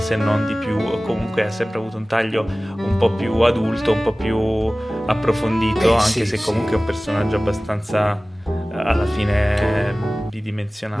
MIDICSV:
0, 0, Header, 1, 5, 480
1, 0, Start_track
1, 0, Tempo, 428266
1, 1329, Time_signature, 3, 2, 24, 8
1, 11543, End_track
2, 0, Start_track
2, 0, Title_t, "Tenor saxophone"
2, 0, Program_c, 0, 66
2, 0, Note_on_c, 0, 57, 93
2, 195, Note_off_c, 0, 57, 0
2, 224, Note_on_c, 0, 61, 81
2, 717, Note_on_c, 0, 59, 72
2, 733, Note_off_c, 0, 61, 0
2, 867, Note_off_c, 0, 59, 0
2, 887, Note_on_c, 0, 57, 82
2, 1201, Note_on_c, 0, 54, 68
2, 1218, Note_off_c, 0, 57, 0
2, 2312, Note_off_c, 0, 54, 0
2, 3117, Note_on_c, 0, 55, 72
2, 3609, Note_on_c, 0, 59, 69
2, 3625, Note_off_c, 0, 55, 0
2, 4066, Note_off_c, 0, 59, 0
2, 4077, Note_on_c, 0, 61, 81
2, 4265, Note_on_c, 0, 62, 89
2, 4282, Note_off_c, 0, 61, 0
2, 4550, Note_off_c, 0, 62, 0
2, 5233, Note_on_c, 0, 59, 64
2, 5693, Note_on_c, 0, 62, 75
2, 5710, Note_off_c, 0, 59, 0
2, 6169, Note_on_c, 0, 64, 85
2, 6186, Note_off_c, 0, 62, 0
2, 6443, Note_off_c, 0, 64, 0
2, 6450, Note_on_c, 0, 66, 88
2, 6549, Note_off_c, 0, 66, 0
2, 7140, Note_on_c, 0, 64, 83
2, 7862, Note_off_c, 0, 64, 0
2, 7920, Note_on_c, 0, 62, 73
2, 8096, Note_on_c, 0, 64, 80
2, 8113, Note_off_c, 0, 62, 0
2, 8554, Note_off_c, 0, 64, 0
2, 10018, Note_on_c, 0, 66, 93
2, 10793, Note_on_c, 0, 64, 76
2, 10810, Note_off_c, 0, 66, 0
2, 10990, Note_on_c, 0, 66, 77
2, 11007, Note_off_c, 0, 64, 0
2, 11439, Note_off_c, 0, 66, 0
2, 11543, End_track
3, 0, Start_track
3, 0, Title_t, "Grand piano"
3, 0, Program_c, 1, 0
3, 0, Note_on_c, 1, 52, 64
3, 0, Note_on_c, 1, 57, 53
3, 0, Note_on_c, 1, 62, 53
3, 0, Note_on_c, 1, 66, 62
3, 137, Note_off_c, 1, 52, 0
3, 141, Note_off_c, 1, 57, 0
3, 142, Note_off_c, 1, 62, 0
3, 145, Note_off_c, 1, 66, 0
3, 190, Note_on_c, 1, 50, 56
3, 204, Note_on_c, 1, 55, 48
3, 213, Note_on_c, 1, 61, 50
3, 217, Note_on_c, 1, 64, 57
3, 347, Note_off_c, 1, 50, 0
3, 354, Note_off_c, 1, 55, 0
3, 358, Note_off_c, 1, 61, 0
3, 360, Note_off_c, 1, 64, 0
3, 840, Note_on_c, 1, 50, 50
3, 852, Note_on_c, 1, 54, 52
3, 859, Note_on_c, 1, 61, 48
3, 862, Note_on_c, 1, 64, 65
3, 1574, Note_off_c, 1, 50, 0
3, 1580, Note_off_c, 1, 54, 0
3, 1584, Note_off_c, 1, 61, 0
3, 1585, Note_off_c, 1, 64, 0
3, 2594, Note_on_c, 1, 50, 52
3, 2602, Note_on_c, 1, 55, 49
3, 2604, Note_on_c, 1, 61, 50
3, 2614, Note_on_c, 1, 64, 55
3, 3214, Note_off_c, 1, 50, 0
3, 3218, Note_off_c, 1, 55, 0
3, 3219, Note_off_c, 1, 61, 0
3, 3224, Note_off_c, 1, 64, 0
3, 3562, Note_on_c, 1, 50, 59
3, 3573, Note_on_c, 1, 55, 56
3, 3578, Note_on_c, 1, 61, 53
3, 3588, Note_on_c, 1, 64, 63
3, 4178, Note_off_c, 1, 50, 0
3, 4184, Note_off_c, 1, 55, 0
3, 4187, Note_off_c, 1, 61, 0
3, 4191, Note_off_c, 1, 64, 0
3, 4694, Note_on_c, 1, 55, 67
3, 4698, Note_on_c, 1, 61, 60
3, 4704, Note_on_c, 1, 66, 57
3, 4710, Note_on_c, 1, 69, 71
3, 4974, Note_off_c, 1, 55, 0
3, 4975, Note_off_c, 1, 61, 0
3, 4978, Note_off_c, 1, 66, 0
3, 4982, Note_off_c, 1, 69, 0
3, 5486, Note_on_c, 1, 52, 56
3, 5496, Note_on_c, 1, 57, 51
3, 5498, Note_on_c, 1, 62, 53
3, 5506, Note_on_c, 1, 66, 60
3, 5637, Note_off_c, 1, 52, 0
3, 5642, Note_off_c, 1, 57, 0
3, 5643, Note_off_c, 1, 62, 0
3, 5647, Note_off_c, 1, 66, 0
3, 6449, Note_on_c, 1, 54, 65
3, 6455, Note_on_c, 1, 59, 64
3, 6461, Note_on_c, 1, 64, 67
3, 6465, Note_on_c, 1, 67, 75
3, 6599, Note_off_c, 1, 54, 0
3, 6602, Note_off_c, 1, 59, 0
3, 6605, Note_off_c, 1, 64, 0
3, 6607, Note_off_c, 1, 67, 0
3, 7392, Note_on_c, 1, 52, 58
3, 7404, Note_on_c, 1, 57, 51
3, 7411, Note_on_c, 1, 62, 59
3, 7414, Note_on_c, 1, 66, 64
3, 7550, Note_off_c, 1, 52, 0
3, 7556, Note_off_c, 1, 57, 0
3, 7560, Note_off_c, 1, 62, 0
3, 7561, Note_off_c, 1, 66, 0
3, 8034, Note_on_c, 1, 52, 62
3, 8043, Note_on_c, 1, 57, 56
3, 8050, Note_on_c, 1, 62, 52
3, 8060, Note_on_c, 1, 66, 74
3, 8523, Note_off_c, 1, 52, 0
3, 8527, Note_off_c, 1, 57, 0
3, 8531, Note_off_c, 1, 62, 0
3, 8536, Note_off_c, 1, 66, 0
3, 8840, Note_on_c, 1, 52, 59
3, 8843, Note_on_c, 1, 57, 53
3, 8857, Note_on_c, 1, 62, 53
3, 8859, Note_on_c, 1, 66, 70
3, 8994, Note_off_c, 1, 52, 0
3, 8995, Note_off_c, 1, 57, 0
3, 9002, Note_off_c, 1, 62, 0
3, 9003, Note_off_c, 1, 66, 0
3, 9481, Note_on_c, 1, 53, 59
3, 9486, Note_on_c, 1, 58, 49
3, 9491, Note_on_c, 1, 63, 52
3, 9502, Note_on_c, 1, 67, 67
3, 9766, Note_off_c, 1, 53, 0
3, 9768, Note_off_c, 1, 58, 0
3, 9771, Note_off_c, 1, 63, 0
3, 9777, Note_off_c, 1, 67, 0
3, 9794, Note_on_c, 1, 52, 53
3, 9800, Note_on_c, 1, 57, 50
3, 9806, Note_on_c, 1, 62, 54
3, 9815, Note_on_c, 1, 66, 58
3, 9955, Note_on_c, 1, 50, 63
3, 9958, Note_on_c, 1, 55, 59
3, 9965, Note_on_c, 1, 61, 58
3, 9976, Note_on_c, 1, 64, 72
3, 10215, Note_off_c, 1, 52, 0
3, 10218, Note_off_c, 1, 57, 0
3, 10221, Note_off_c, 1, 62, 0
3, 10226, Note_off_c, 1, 66, 0
3, 10243, Note_off_c, 1, 50, 0
3, 10244, Note_off_c, 1, 55, 0
3, 10248, Note_off_c, 1, 61, 0
3, 10253, Note_off_c, 1, 64, 0
3, 10747, Note_on_c, 1, 52, 67
3, 10750, Note_on_c, 1, 57, 64
3, 10762, Note_on_c, 1, 62, 60
3, 10767, Note_on_c, 1, 69, 80
3, 11202, Note_off_c, 1, 52, 0
3, 11204, Note_off_c, 1, 57, 0
3, 11210, Note_off_c, 1, 62, 0
3, 11212, Note_off_c, 1, 69, 0
3, 11230, Note_on_c, 1, 52, 67
3, 11233, Note_on_c, 1, 57, 61
3, 11239, Note_on_c, 1, 62, 65
3, 11243, Note_on_c, 1, 66, 76
3, 11543, Note_off_c, 1, 52, 0
3, 11543, Note_off_c, 1, 57, 0
3, 11543, Note_off_c, 1, 62, 0
3, 11543, Note_off_c, 1, 66, 0
3, 11543, End_track
4, 0, Start_track
4, 0, Title_t, "Upright bass"
4, 0, Program_c, 2, 32
4, 0, Note_on_c, 2, 40, 74
4, 1285, Note_off_c, 2, 40, 0
4, 1328, Note_on_c, 2, 45, 71
4, 2726, Note_off_c, 2, 45, 0
4, 2771, Note_on_c, 2, 43, 75
4, 3237, Note_off_c, 2, 43, 0
4, 3254, Note_on_c, 2, 42, 93
4, 3719, Note_off_c, 2, 42, 0
4, 3740, Note_on_c, 2, 40, 80
4, 4202, Note_off_c, 2, 40, 0
4, 4212, Note_on_c, 2, 35, 74
4, 4678, Note_off_c, 2, 35, 0
4, 4692, Note_on_c, 2, 37, 88
4, 5158, Note_off_c, 2, 37, 0
4, 5164, Note_on_c, 2, 38, 90
4, 5634, Note_off_c, 2, 38, 0
4, 5649, Note_on_c, 2, 35, 82
4, 6117, Note_off_c, 2, 35, 0
4, 6128, Note_on_c, 2, 37, 81
4, 6596, Note_off_c, 2, 37, 0
4, 6608, Note_on_c, 2, 38, 84
4, 7076, Note_off_c, 2, 38, 0
4, 7089, Note_on_c, 2, 40, 79
4, 7557, Note_off_c, 2, 40, 0
4, 7567, Note_on_c, 2, 39, 88
4, 7859, Note_off_c, 2, 39, 0
4, 8048, Note_on_c, 2, 38, 85
4, 8516, Note_off_c, 2, 38, 0
4, 8533, Note_on_c, 2, 40, 75
4, 8822, Note_off_c, 2, 40, 0
4, 9014, Note_on_c, 2, 42, 88
4, 9475, Note_off_c, 2, 42, 0
4, 9482, Note_on_c, 2, 40, 83
4, 9952, Note_off_c, 2, 40, 0
4, 9967, Note_on_c, 2, 38, 78
4, 10434, Note_off_c, 2, 38, 0
4, 10444, Note_on_c, 2, 37, 93
4, 10912, Note_off_c, 2, 37, 0
4, 10927, Note_on_c, 2, 35, 89
4, 11393, Note_off_c, 2, 35, 0
4, 11413, Note_on_c, 2, 33, 76
4, 11543, Note_off_c, 2, 33, 0
4, 11543, End_track
5, 0, Start_track
5, 0, Title_t, "Muted upright bass strokes"
5, 7879, Note_on_c, 9, 29, 32
5, 7991, Note_off_c, 9, 29, 0
5, 8841, Note_on_c, 9, 29, 35
5, 8953, Note_off_c, 9, 29, 0
5, 11543, End_track
0, 0, End_of_file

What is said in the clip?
se non di più, o comunque ha sempre avuto un taglio un po' più adulto, un po' più approfondito, eh, anche sì, se comunque sì. è un personaggio abbastanza alla fine bidimensionale.